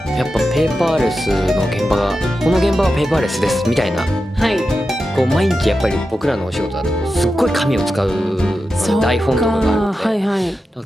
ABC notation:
X:1
M:4/4
L:1/8
Q:"Swing" 1/4=195
K:Fmix
V:1 name="Steel-string acoustic guitar"
^f A c e d e f g | f e d c B A F E | =E G c A B =B c d | e A z2 A c e g |
f A d f =e g z2 | z8 | z8 | z8 |]
V:2 name="Flugelhorn"
z8 | z8 | z8 | z8 |
z8 | z3 _A =A G F =E | D3 z4 z | z B A G A C E G |]
V:3 name="Steel-string acoustic guitar"
[D,A,C^FA] z [D,A,CFA] z [D,A,CFA] z [D,A,CFA] z | [D,F,B,DG] z [D,F,B,DG] z [D,F,B,DG] z [D,F,B,DG] z | [C,G,B,=EG] z [C,G,B,EG] z [C,G,B,EG] z [C,G,B,EG] z | [F,CEA] z [F,CEA] z [F,CEA] z [F,CEA] z |
[D,F,B,DG] z [D,F,B,DG] z [C,G,B,=EG] z [C,G,B,EG] z | [F,CEA] z [F,CEA] z [F,CEA] z [F,CEA] z | [F,_A,DFB] z [F,A,DFB] z [F,A,DFB] z [F,A,DFB] z | [F,CEA] z [F,CEA] z [F,CEA] z [F,CEA] z |]
V:4 name="Upright bass" clef=bass
D,, z B,,,2 C,,2 A,,,2 | G,,,2 B,,,2 A,,,2 B,,,2 | C,,2 D,, z =E,,2 _G,,2 | F,,2 G,,2 A,,2 C, z |
G,,2 F,,2 C,,2 =E,,2 | F,,2 C,,2 E,,2 =E,,2 | F,,2 G,,2 _A,,2 G,,2 | F,,2 =E,,2 _E,,2 D,, z |]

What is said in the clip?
やっぱペーパーレスの現場がこの現場はペーパーレスですみたいなはいこう毎日やっぱり僕らのお仕事だとこうすっごい紙を使う台本とかがあるんで、はいはい。